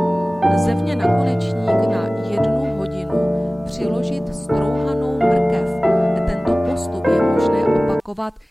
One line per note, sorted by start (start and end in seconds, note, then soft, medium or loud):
0.00 0.47 F2 soft
0.00 0.44 F3 soft
0.00 0.46 A3 soft
0.00 0.45 D4 soft
0.00 0.47 D5 medium
0.00 0.44 A5 medium
0.00 0.46 A#5 medium
0.42 1.02 G2 medium
0.42 1.00 F3 soft
0.42 1.01 A#3 soft
0.42 1.01 D4 soft
0.42 1.03 G5 medium
1.03 1.67 A2 soft
1.03 1.65 F3 soft
1.03 1.66 A3 soft
1.03 1.66 D4 soft
1.03 1.69 F5 medium
1.68 2.37 A2 soft
1.68 2.35 G3 soft
1.68 2.36 A#3 soft
1.68 2.36 C#4 soft
1.68 2.36 E5 medium
2.37 3.10 D2 soft
2.37 3.11 E5 medium
3.10 3.78 F3 soft
3.10 3.78 A3 soft
3.10 3.78 D4 soft
3.10 4.16 D5 soft
3.81 4.47 F3 soft
3.81 4.47 A3 soft
3.81 4.48 D4 soft
4.49 5.21 D2 soft
4.49 5.19 D4 soft
4.49 5.20 A4 medium
5.21 5.81 F3 soft
5.21 5.81 A3 soft
5.21 5.81 D4 soft
5.21 5.81 A4 medium
5.21 5.84 F5 medium
5.83 6.42 F3 soft
5.83 6.43 A3 soft
5.83 6.43 D4 soft
5.83 6.42 G4 soft
5.83 6.46 E5 medium
6.45 7.04 F2 soft
6.45 7.02 F4 soft
6.45 7.05 D5 medium
7.04 7.62 D3 soft
7.04 7.63 A3 soft
7.04 7.35 D4 soft
7.04 7.20 E4 medium
7.04 7.20 C5 medium
7.19 7.35 C4 soft
7.19 7.35 A4 medium
7.36 7.65 D4 soft
7.36 7.66 A#4 medium
7.66 8.00 D3 soft
7.66 8.00 A3 soft
7.66 8.00 D4 soft
7.66 8.00 A4 medium